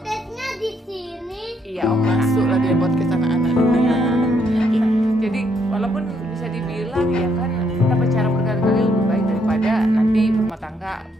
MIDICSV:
0, 0, Header, 1, 3, 480
1, 0, Start_track
1, 0, Key_signature, 0, "minor"
1, 0, Tempo, 877193
1, 998, Time_signature, 3, 2, 24, 8
1, 1475, Tempo, 853485
1, 2915, Tempo, 846262
1, 4355, Tempo, 828729
1, 5920, End_track
2, 0, Start_track
2, 0, Title_t, "Felt piano"
2, 0, Program_c, 0, 0
2, 1000, Note_on_c, 0, 45, 36
2, 1102, Control_c, 0, 64, 127
2, 1479, Note_on_c, 0, 52, 28
2, 1962, Note_on_c, 0, 57, 29
2, 1963, Note_on_c, 0, 59, 27
2, 1965, Note_on_c, 0, 69, 30
2, 2246, Note_off_c, 0, 52, 0
2, 2414, Note_off_c, 0, 45, 0
2, 2447, Control_c, 0, 64, 0
2, 2533, Control_c, 0, 64, 127
2, 3858, Note_off_c, 0, 57, 0
2, 3858, Note_off_c, 0, 59, 0
2, 3860, Note_off_c, 0, 69, 0
2, 3878, Note_on_c, 0, 41, 40
2, 3887, Control_c, 0, 64, 0
2, 3965, Control_c, 0, 64, 127
2, 4358, Note_on_c, 0, 48, 33
2, 4834, Note_on_c, 0, 57, 31
2, 4838, Note_on_c, 0, 60, 31
2, 4840, Note_on_c, 0, 69, 36
2, 5123, Note_off_c, 0, 48, 0
2, 5290, Note_off_c, 0, 41, 0
2, 5324, Control_c, 0, 64, 0
2, 5400, Control_c, 0, 64, 127
2, 5920, Note_off_c, 0, 57, 0
2, 5920, Note_off_c, 0, 60, 0
2, 5920, Note_off_c, 0, 69, 0
2, 5920, End_track
3, 0, Start_track
3, 0, Title_t, "Cello"
3, 0, Program_c, 1, 42
3, 994, Note_on_c, 1, 60, 63
3, 1716, Note_on_c, 1, 59, 57
3, 1725, Note_off_c, 1, 60, 0
3, 2437, Note_on_c, 1, 57, 55
3, 2446, Note_off_c, 1, 59, 0
3, 2915, Note_on_c, 1, 55, 53
3, 2923, Note_off_c, 1, 57, 0
3, 3396, Note_on_c, 1, 52, 53
3, 3405, Note_off_c, 1, 55, 0
3, 3872, Note_off_c, 1, 52, 0
3, 3876, Note_on_c, 1, 53, 65
3, 4837, Note_on_c, 1, 55, 56
3, 4846, Note_off_c, 1, 53, 0
3, 5308, Note_off_c, 1, 55, 0
3, 5311, Note_on_c, 1, 57, 64
3, 5920, Note_off_c, 1, 57, 0
3, 5920, End_track
0, 0, End_of_file